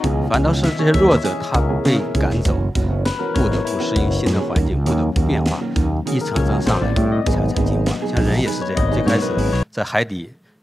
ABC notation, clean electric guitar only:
X:1
M:4/4
L:1/16
Q:1/4=100
K:C#dor
V:1 name="Clean electric guitar"
[E,B,CG] z [E,B,CG] [E,B,CG] z [E,B,CG] [E,B,CG] z [E,B,CG] z2 [E,B,CG] z [E,B,CA] [E,B,CG] z | [E,B,CF] z [E,B,CF] [E,B,CF] z [E,B,CF] [E,B,CF] z2 [E,B,CF] z3 [E,B,CG] [D,A,CF] z | [D,A,CF] z [D,A,CF] [D,A,CF] z [D,A,CF] [D,A,CF] z [D,A,CF] z2 [D,A,CF] z [=G,=CE=A] [G,CE=G] z | [F,B,DG] z [F,B,DG] [F,B,DG] z [F,B,DG] [F,B,DG] z [F,B,DG] z2 [F,B,DG] z [F,B,DA] [F,B,DG] z |]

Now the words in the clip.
反倒是这些弱者，他被赶走，不得不适应新的环境，不得不变化，一层层上来。才才进化了，像人也是这样，最开始在海底，